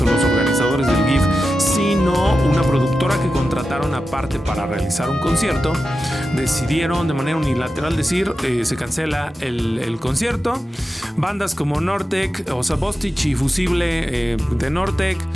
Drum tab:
HH |xxxxxxxx|xxxxxxxx|xxxxxxxx|xxxxxxxx|
SD |r--r--r-|-r--r---|r--r--r-|-r--r---|
BD |o--oo--o|o---o--o|o--oo--o|o---o--o|

HH |xxxxxxxx|xxxxxxxx|
SD |r--r--r-|-r--r---|
BD |o--oo--o|o---o--o|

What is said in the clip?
o los organizadores del GIF sino una productora que contrataron aparte para realizar un concierto decidieron de manera unilateral decir eh, se cancela el, concierto. Bandas como Nortec o sea Bostich y Fusible eh, de Nortec